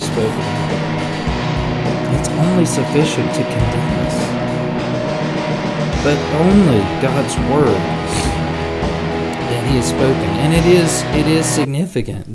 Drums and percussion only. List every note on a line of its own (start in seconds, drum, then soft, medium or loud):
0.12 closed hi-hat medium
0.41 closed hi-hat medium
0.55 closed hi-hat medium
0.70 snare loud
0.70 closed hi-hat medium
0.99 closed hi-hat medium
1.13 closed hi-hat medium
1.27 kick loud
1.27 crash loud
1.56 kick medium
1.56 closed hi-hat medium
1.85 snare loud
1.85 closed hi-hat medium
2.14 kick medium
2.14 closed hi-hat medium
2.28 closed hi-hat medium
2.42 closed hi-hat medium
2.72 closed hi-hat medium
2.86 closed hi-hat medium
3.01 snare loud
3.01 closed hi-hat medium
3.31 closed hi-hat medium
3.59 kick loud
3.59 closed hi-hat medium
3.89 kick medium
3.89 closed hi-hat medium
4.03 kick medium
4.03 closed hi-hat medium
4.18 snare loud
4.18 closed hi-hat medium
4.48 closed hi-hat medium
4.78 snare medium
4.93 snare medium
5.07 snare medium
5.21 snare medium
5.35 snare medium
5.50 snare medium
5.64 snare medium
5.79 snare medium
5.93 kick loud
5.93 crash loud
6.08 snare soft
6.22 open hi-hat medium
6.50 kick medium
6.50 snare loud
6.50 open hi-hat medium
6.80 open hi-hat medium
7.08 open hi-hat medium
7.38 kick medium
7.38 open hi-hat medium
7.66 snare loud
7.66 open hi-hat medium
7.96 open hi-hat medium
8.24 kick loud
8.24 open hi-hat medium
8.54 open hi-hat medium
8.82 kick medium
8.82 snare loud
8.82 open hi-hat medium
9.12 open hi-hat medium
9.41 open hi-hat medium
9.69 kick medium
9.69 open hi-hat medium
9.98 snare loud
9.98 open hi-hat medium
10.26 open hi-hat medium
10.55 kick loud
10.55 crash loud
10.70 snare soft
10.84 open hi-hat medium
11.13 kick medium
11.13 snare loud
11.13 open hi-hat medium
11.42 open hi-hat medium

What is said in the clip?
spoke about. It's only sufficient to condemn us. But only God's word that he has spoken. And it is it is significant